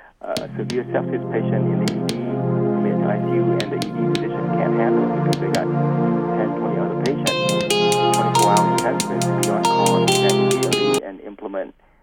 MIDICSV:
0, 0, Header, 1, 4, 480
1, 0, Start_track
1, 0, Tempo, 431655
1, 408, Time_signature, 4, 2, 24, 8
1, 12214, End_track
2, 0, Start_track
2, 0, Title_t, "Clean electric guitar"
2, 0, Program_c, 0, 27
2, 8087, Note_on_c, 0, 72, 94
2, 8516, Note_off_c, 0, 72, 0
2, 8568, Note_on_c, 0, 68, 88
2, 9200, Note_off_c, 0, 68, 0
2, 9288, Note_on_c, 0, 70, 86
2, 9920, Note_off_c, 0, 70, 0
2, 10727, Note_on_c, 0, 70, 80
2, 11156, Note_off_c, 0, 70, 0
2, 11208, Note_on_c, 0, 67, 89
2, 11840, Note_off_c, 0, 67, 0
2, 11927, Note_on_c, 0, 68, 90
2, 12214, Note_off_c, 0, 68, 0
2, 12214, End_track
3, 0, Start_track
3, 0, Title_t, "Supersaw synth"
3, 0, Program_c, 1, 81
3, 406, Note_on_c, 1, 53, 73
3, 406, Note_on_c, 1, 65, 91
3, 407, Note_on_c, 1, 48, 83
3, 407, Note_on_c, 1, 56, 75
3, 4209, Note_off_c, 1, 48, 0
3, 4209, Note_off_c, 1, 53, 0
3, 4209, Note_off_c, 1, 56, 0
3, 4248, Note_on_c, 1, 50, 83
3, 4248, Note_on_c, 1, 53, 78
3, 4248, Note_on_c, 1, 58, 75
3, 8043, Note_off_c, 1, 65, 0
3, 8049, Note_off_c, 1, 53, 0
3, 8049, Note_off_c, 1, 58, 0
3, 8050, Note_off_c, 1, 50, 0
3, 8088, Note_on_c, 1, 48, 84
3, 8088, Note_on_c, 1, 53, 78
3, 8088, Note_on_c, 1, 56, 74
3, 8089, Note_on_c, 1, 65, 90
3, 11889, Note_off_c, 1, 53, 0
3, 11890, Note_off_c, 1, 65, 0
3, 11928, Note_on_c, 1, 51, 78
3, 11928, Note_on_c, 1, 63, 90
3, 12214, Note_off_c, 1, 48, 0
3, 12214, Note_off_c, 1, 51, 0
3, 12214, Note_off_c, 1, 56, 0
3, 12214, Note_off_c, 1, 63, 0
3, 12214, End_track
4, 0, Start_track
4, 0, Title_t, "Drums"
4, 407, Note_on_c, 9, 36, 113
4, 518, Note_off_c, 9, 36, 0
4, 778, Note_on_c, 9, 36, 56
4, 889, Note_off_c, 9, 36, 0
4, 2087, Note_on_c, 9, 36, 94
4, 2198, Note_off_c, 9, 36, 0
4, 2327, Note_on_c, 9, 36, 116
4, 2438, Note_off_c, 9, 36, 0
4, 4007, Note_on_c, 9, 36, 59
4, 4119, Note_off_c, 9, 36, 0
4, 4248, Note_on_c, 9, 36, 119
4, 4359, Note_off_c, 9, 36, 0
4, 4618, Note_on_c, 9, 36, 59
4, 4729, Note_off_c, 9, 36, 0
4, 5928, Note_on_c, 9, 36, 100
4, 6039, Note_off_c, 9, 36, 0
4, 6168, Note_on_c, 9, 36, 118
4, 6279, Note_off_c, 9, 36, 0
4, 7847, Note_on_c, 9, 36, 57
4, 7959, Note_off_c, 9, 36, 0
4, 8087, Note_on_c, 9, 36, 116
4, 8088, Note_on_c, 9, 42, 72
4, 8199, Note_off_c, 9, 36, 0
4, 8199, Note_off_c, 9, 42, 0
4, 8328, Note_on_c, 9, 42, 45
4, 8439, Note_off_c, 9, 42, 0
4, 8458, Note_on_c, 9, 36, 57
4, 8568, Note_on_c, 9, 42, 72
4, 8569, Note_off_c, 9, 36, 0
4, 8679, Note_off_c, 9, 42, 0
4, 8808, Note_on_c, 9, 42, 46
4, 8919, Note_off_c, 9, 42, 0
4, 9047, Note_on_c, 9, 42, 69
4, 9159, Note_off_c, 9, 42, 0
4, 9287, Note_on_c, 9, 42, 44
4, 9331, Note_off_c, 9, 42, 0
4, 9331, Note_on_c, 9, 42, 56
4, 9367, Note_off_c, 9, 42, 0
4, 9367, Note_on_c, 9, 42, 70
4, 9479, Note_off_c, 9, 42, 0
4, 9527, Note_on_c, 9, 42, 71
4, 9639, Note_off_c, 9, 42, 0
4, 9767, Note_on_c, 9, 42, 45
4, 9768, Note_on_c, 9, 36, 97
4, 9879, Note_off_c, 9, 36, 0
4, 9879, Note_off_c, 9, 42, 0
4, 10007, Note_on_c, 9, 42, 71
4, 10008, Note_on_c, 9, 36, 113
4, 10119, Note_off_c, 9, 36, 0
4, 10119, Note_off_c, 9, 42, 0
4, 10248, Note_on_c, 9, 42, 47
4, 10359, Note_off_c, 9, 42, 0
4, 10487, Note_on_c, 9, 42, 73
4, 10599, Note_off_c, 9, 42, 0
4, 10728, Note_on_c, 9, 42, 49
4, 10839, Note_off_c, 9, 42, 0
4, 10968, Note_on_c, 9, 42, 72
4, 11079, Note_off_c, 9, 42, 0
4, 11208, Note_on_c, 9, 42, 44
4, 11251, Note_off_c, 9, 42, 0
4, 11251, Note_on_c, 9, 42, 60
4, 11288, Note_off_c, 9, 42, 0
4, 11288, Note_on_c, 9, 42, 71
4, 11399, Note_off_c, 9, 42, 0
4, 11448, Note_on_c, 9, 42, 75
4, 11559, Note_off_c, 9, 42, 0
4, 11688, Note_on_c, 9, 36, 55
4, 11688, Note_on_c, 9, 42, 49
4, 11799, Note_off_c, 9, 36, 0
4, 11799, Note_off_c, 9, 42, 0
4, 11819, Note_on_c, 9, 42, 33
4, 11927, Note_off_c, 9, 42, 0
4, 11927, Note_on_c, 9, 42, 77
4, 11928, Note_on_c, 9, 36, 108
4, 12039, Note_off_c, 9, 36, 0
4, 12039, Note_off_c, 9, 42, 0
4, 12168, Note_on_c, 9, 42, 50
4, 12214, Note_off_c, 9, 42, 0
4, 12214, End_track
0, 0, End_of_file